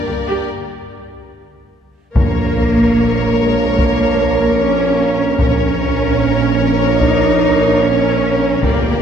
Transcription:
0.00 0.45 A#3 soft
0.00 0.45 D4 soft
0.00 0.46 A#4 soft
0.00 0.46 D5 soft
0.07 0.15 G1 soft
0.07 0.16 G1 soft
0.07 0.16 G2 soft
0.07 0.15 G4 soft
0.28 0.37 G2 soft
0.28 0.47 G4 soft
2.14 5.36 A#1 medium
2.14 3.33 A#2 medium
2.14 5.35 F3 medium
2.14 5.35 A#3 medium
2.14 3.33 A#3 medium
2.14 5.35 A#4 medium
2.14 5.36 A#4 medium
2.14 5.35 C#5 medium
2.14 5.36 C#5 medium
2.14 taiko medium
2.14 sub drop medium
3.38 3.78 G#3 medium
3.78 4.59 A#3 medium
3.78 taiko medium
4.58 5.38 C#4 medium
5.39 8.58 A#1 medium
5.39 8.59 A#1 medium
5.39 8.45 F3 medium
5.39 8.45 A#3 medium
5.39 6.97 C#4 medium
5.39 8.59 A#4 medium
5.39 8.59 C#5 medium
5.39 taiko medium
7.01 7.82 D#4 medium
7.01 taiko medium
7.82 8.63 C#4 medium
8.62 9.02 G1 medium
8.62 9.02 A#2 medium
8.62 9.02 G3 medium
8.62 9.02 A#3 medium
8.62 9.02 G4 medium
8.62 9.02 A#4 medium
8.62 9.02 D5 medium
8.62 taiko medium

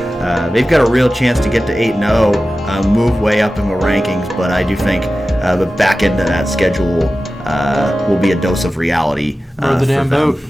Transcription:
0.00 1.45 G#2 medium
0.00 0.36 F3 medium
0.00 0.11 A#3 medium
0.00 1.37 A#3 medium
0.00 0.61 C4 medium
0.00 1.35 C4 medium
0.00 1.36 D#4 medium
0.00 0.18 F4 medium
0.00 1.38 F4 loud
0.00 1.31 A#4 medium
0.00 4.75 F5 medium
0.00 1.31 G#5 medium
0.00 8.69 C6 medium
0.12 0.85 A#3 medium
0.37 1.10 F3 medium
0.37 cross-stick loud
0.37 closed hi-hat medium
0.61 0.88 G1 medium
0.61 1.84 C4 medium
0.86 1.28 C2 medium
0.86 1.45 A#3 medium
0.86 closed hi-hat medium
1.10 2.33 F3 medium
1.33 1.77 C#2 loud
1.33 3.31 C#3 medium
1.33 1.98 G#3 medium
1.33 8.69 G#3 medium
1.33 1.98 C4 medium
1.33 1.99 D#4 medium
1.33 4.76 C#6 medium
1.33 kick loud
1.33 closed hi-hat medium
1.38 2.00 F4 loud
1.60 2.08 G#3 medium
1.84 2.58 C4 medium
1.84 closed hi-hat soft
2.07 2.30 F2 medium
2.07 3.56 G#3 medium
2.07 2.82 G#3 medium
2.07 3.57 C4 medium
2.07 3.57 D#4 medium
2.07 kick medium
2.12 3.58 F4 medium
2.33 2.75 D#2 loud
2.33 3.07 F3 medium
2.33 cross-stick loud
2.33 closed hi-hat medium
2.58 3.81 C4 medium
2.83 3.56 G#3 medium
2.83 kick medium
2.83 closed hi-hat medium
3.07 3.28 C#2 medium
3.07 4.30 F3 medium
3.07 kick medium
3.32 4.79 C#3 medium
3.32 closed hi-hat medium
3.57 4.05 G#3 medium
3.57 kick medium
3.79 4.76 G#3 medium
3.79 4.78 C4 medium
3.79 4.54 C4 medium
3.79 4.80 D#4 medium
3.79 kick medium
3.79 closed hi-hat medium
3.84 4.81 G#4 loud
4.06 5.31 G#3 medium
4.30 5.04 F3 medium
4.30 cross-stick loud
4.30 closed hi-hat medium
4.55 4.76 C2 medium
4.55 5.31 C4 medium
4.78 5.63 A#1 medium
4.78 5.27 A#2 medium
4.78 5.84 G#3 medium
4.78 5.85 C4 medium
4.78 5.86 C#4 medium
4.78 8.69 D#5 medium
4.78 8.69 C#6 medium
4.78 kick medium
4.78 closed hi-hat medium
4.82 5.86 D#4 loud
5.04 6.26 D#3 medium
5.28 7.24 A#2 medium
5.28 kick loud
5.28 closed hi-hat medium
5.53 6.02 G#3 medium
5.78 6.51 C#4 medium
5.78 closed hi-hat medium
6.01 6.23 A#1 medium
6.01 7.49 G#3 medium
6.01 6.76 G#3 medium
6.01 7.50 C4 medium
6.01 7.51 C#4 medium
6.01 kick medium
6.05 7.52 D#4 medium
6.27 6.69 C#2 medium
6.27 7.00 D#3 medium
6.27 cross-stick loud
6.27 closed hi-hat medium
6.51 7.74 C#4 medium
6.76 7.49 G#3 medium
6.76 kick medium
6.76 closed hi-hat medium
7.01 7.22 C2 medium
7.01 8.23 D#3 medium
7.01 kick medium
7.25 8.69 A#2 medium
7.25 closed hi-hat medium
7.50 7.99 G#3 medium
7.73 8.69 G#3 medium
7.73 8.69 C4 medium
7.73 8.48 C#4 medium
7.73 8.69 C#4 medium
7.73 closed hi-hat medium
7.77 8.69 D#4 loud
7.99 8.69 G#3 medium
8.24 8.69 D#3 medium
8.24 cross-stick loud
8.24 closed hi-hat medium
8.48 8.69 A#1 medium
8.48 8.69 C#4 medium

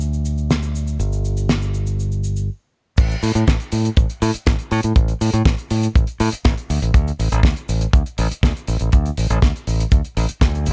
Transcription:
0.00 0.97 D2 medium
0.00 cabasa medium
0.13 cabasa soft
0.25 cabasa medium
0.38 cabasa soft
0.51 snare medium
0.51 cabasa medium
0.63 cabasa soft
0.75 cabasa medium
0.87 cabasa medium
0.99 2.48 G1 medium
0.99 cabasa medium
1.13 cabasa soft
1.25 cabasa medium
1.37 cabasa medium
1.49 snare loud
1.49 cabasa medium
1.62 cabasa soft
1.74 cabasa medium
1.87 cabasa soft
2.00 cabasa medium
2.12 cabasa soft
2.24 cabasa medium
2.36 cabasa soft
2.97 3.14 A1 medium
2.97 kick loud
2.97 closed hi-hat medium
2.97 crash loud
2.97 cabasa medium
3.10 closed hi-hat soft
3.10 cabasa soft
3.22 3.31 A2 medium
3.22 open hi-hat loud
3.22 cabasa medium
3.35 3.43 A2 medium
3.35 closed hi-hat medium
3.35 cabasa medium
3.47 3.56 A1 medium
3.47 kick loud
3.47 snare loud
3.47 closed hi-hat medium
3.47 cabasa medium
3.60 closed hi-hat soft
3.60 cabasa soft
3.72 3.88 A2 medium
3.72 open hi-hat loud
3.72 cabasa medium
3.85 closed hi-hat medium
3.85 cabasa medium
3.97 4.05 A1 medium
3.97 kick loud
3.97 closed hi-hat medium
3.97 cabasa medium
4.10 closed hi-hat medium
4.10 cabasa soft
4.22 4.30 A2 loud
4.22 open hi-hat loud
4.22 cabasa medium
4.34 muted fingered electric bass stroke soft
4.34 closed hi-hat medium
4.34 cabasa medium
4.46 4.55 A1 loud
4.46 kick loud
4.46 snare loud
4.46 closed hi-hat medium
4.46 cabasa medium
4.59 closed hi-hat soft
4.59 cabasa soft
4.71 4.79 A2 loud
4.71 open hi-hat loud
4.71 cabasa medium
4.83 4.92 A2 medium
4.83 closed hi-hat medium
4.83 cabasa medium
4.96 5.12 A1 loud
4.96 kick loud
4.96 closed hi-hat medium
4.96 cabasa medium
5.08 closed hi-hat soft
5.08 cabasa soft
5.21 5.29 A2 medium
5.21 open hi-hat loud
5.21 cabasa medium
5.33 5.41 A2 medium
5.33 closed hi-hat medium
5.33 cabasa medium
5.45 5.54 A1 medium
5.45 kick loud
5.45 snare loud
5.45 closed hi-hat medium
5.45 cabasa medium
5.58 closed hi-hat soft
5.58 cabasa soft
5.71 5.87 A2 medium
5.71 open hi-hat loud
5.71 cabasa medium
5.83 closed hi-hat medium
5.83 cabasa medium
5.96 6.03 A1 medium
5.96 kick loud
5.96 closed hi-hat medium
5.96 cabasa medium
6.07 closed hi-hat soft
6.07 cabasa soft
6.20 6.28 A2 loud
6.20 open hi-hat loud
6.20 cabasa medium
6.32 muted fingered electric bass stroke soft
6.32 closed hi-hat medium
6.32 cabasa medium
6.45 6.53 A1 loud
6.45 kick loud
6.45 snare loud
6.45 closed hi-hat medium
6.45 cabasa medium
6.57 closed hi-hat soft
6.57 cabasa soft
6.70 6.78 D2 loud
6.70 open hi-hat loud
6.70 cabasa medium
6.82 6.90 A1 medium
6.82 closed hi-hat medium
6.82 cabasa soft
6.94 7.10 D2 loud
6.94 kick loud
6.94 closed hi-hat medium
6.94 cabasa medium
7.07 closed hi-hat soft
7.07 cabasa soft
7.19 7.27 A1 medium
7.19 open hi-hat loud
7.19 cabasa medium
7.32 7.40 A1 medium
7.32 closed hi-hat medium
7.32 cabasa medium
7.43 7.52 D2 medium
7.43 kick loud
7.43 snare loud
7.43 closed hi-hat medium
7.43 cabasa medium
7.56 closed hi-hat soft
7.56 cabasa soft
7.69 7.85 A1 medium
7.69 open hi-hat loud
7.69 cabasa medium
7.81 closed hi-hat medium
7.81 cabasa medium
7.93 8.02 D2 medium
7.93 kick loud
7.93 closed hi-hat medium
7.93 cabasa medium
8.06 closed hi-hat soft
8.06 cabasa soft
8.18 8.27 A1 loud
8.18 open hi-hat loud
8.18 cabasa medium
8.32 closed hi-hat medium
8.32 cabasa soft
8.43 8.51 D2 loud
8.43 kick loud
8.43 snare loud
8.43 closed hi-hat medium
8.43 cabasa medium
8.56 closed hi-hat soft
8.56 cabasa soft
8.67 8.76 A1 loud
8.67 open hi-hat medium
8.67 cabasa medium
8.79 8.88 A1 medium
8.79 closed hi-hat medium
8.79 cabasa medium
8.92 9.09 D2 loud
8.92 kick loud
8.92 closed hi-hat medium
8.92 cabasa medium
9.05 closed hi-hat soft
9.05 cabasa soft
9.17 9.26 A1 medium
9.17 open hi-hat loud
9.17 cabasa medium
9.30 9.38 A1 medium
9.30 closed hi-hat medium
9.30 cabasa medium
9.42 9.50 D2 medium
9.42 kick loud
9.42 snare loud
9.42 closed hi-hat medium
9.42 cabasa medium
9.56 closed hi-hat soft
9.56 cabasa soft
9.67 9.83 A1 medium
9.67 open hi-hat loud
9.67 cabasa medium
9.80 closed hi-hat medium
9.80 cabasa medium
9.92 10.00 D2 medium
9.92 kick loud
9.92 closed hi-hat medium
9.92 cabasa medium
10.05 closed hi-hat soft
10.05 cabasa soft
10.17 10.25 A1 loud
10.17 open hi-hat loud
10.17 cabasa medium
10.29 closed hi-hat medium
10.29 cabasa soft
10.41 10.68 D2 loud
10.41 kick loud
10.41 snare loud
10.41 closed hi-hat medium
10.41 cabasa medium
10.55 closed hi-hat soft
10.55 cabasa soft
10.66 10.73 A1 loud
10.66 open hi-hat medium
10.66 cabasa medium

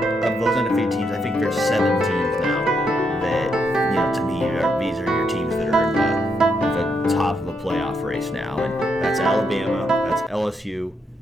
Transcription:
0.00 0.74 A2 medium
0.00 0.84 D4 medium
0.00 0.13 G4 medium
0.00 0.27 A4 medium
0.00 0.92 A4 medium
0.00 1.06 B4 medium
0.00 0.52 C5 medium
0.00 0.70 D5 medium
0.00 0.22 E5 medium
0.23 2.26 A3 medium
0.23 1.26 E5 medium
0.46 1.69 B4 medium
0.70 1.78 G2 medium
0.91 1.13 F#5 medium
1.02 1.23 E5 medium
1.13 1.85 F#5 medium
1.24 2.27 E5 medium
1.34 2.06 D3 medium
1.34 1.56 D5 medium
1.45 1.67 C5 medium
1.56 1.79 G4 medium
1.56 2.33 D5 medium
1.67 1.95 C5 medium
1.79 2.06 G2 medium
1.79 3.20 G4 medium
1.79 3.11 A4 medium
1.89 2.11 B4 medium
2.00 2.72 G4 medium
2.00 2.86 A4 medium
2.11 3.37 B4 medium
2.21 3.40 C5 medium
2.33 3.44 D5 medium
2.44 3.37 D3 medium
2.44 2.88 D4 medium
2.44 2.73 C5 loud
2.55 2.87 E4 medium
2.66 2.98 F#4 medium
2.66 3.89 B4 medium
2.77 3.04 G4 medium
2.87 4.40 D4 medium
2.87 3.21 E4 medium
2.87 3.52 A4 medium
2.98 3.38 F#4 medium
3.10 3.31 G4 medium
3.21 4.78 E4 medium
3.31 4.39 C3 medium
3.31 3.53 G4 medium
3.53 3.97 G4 medium
3.53 4.84 A4 medium
3.74 5.13 G4 medium
3.96 4.68 G3 medium
3.96 4.62 E4 medium
3.96 5.38 G4 medium
4.41 4.68 C3 medium
4.41 6.09 D4 medium
4.63 5.72 E4 medium
4.85 6.17 A4 medium
5.06 6.00 A2 medium
5.06 6.02 F#4 loud
5.06 6.29 B4 medium
5.51 7.50 A3 medium
5.73 6.40 E4 medium
5.94 7.03 G2 medium
5.94 7.37 G4 loud
5.94 6.16 D5 medium
6.17 6.60 D5 medium
6.40 6.46 E4 loud
6.61 7.31 D3 medium
6.61 8.30 D4 medium
6.61 7.72 D5 medium
7.04 7.31 G2 medium
7.04 8.36 A4 medium
7.48 8.14 D4 medium
7.70 8.62 D3 medium
7.70 9.27 E4 medium
8.14 9.66 D4 medium
8.58 9.65 C3 medium
8.58 8.79 G4 medium
8.79 9.22 G4 medium
8.79 10.13 A4 medium
9.03 9.24 G4 medium
9.18 10.27 F#4 medium
9.22 9.94 G3 medium
9.22 9.89 E4 medium
9.22 10.27 G4 medium
9.66 9.94 C3 medium
9.66 10.27 D4 medium
9.89 10.11 E4 medium
10.10 10.27 E4 medium
10.10 10.27 A4 medium

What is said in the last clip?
of those undefeated teams. I think there's seven teams now that you know. To me, are, these are your teams that are in the the top of a playoff race now, and that's Alabama, that's LSU,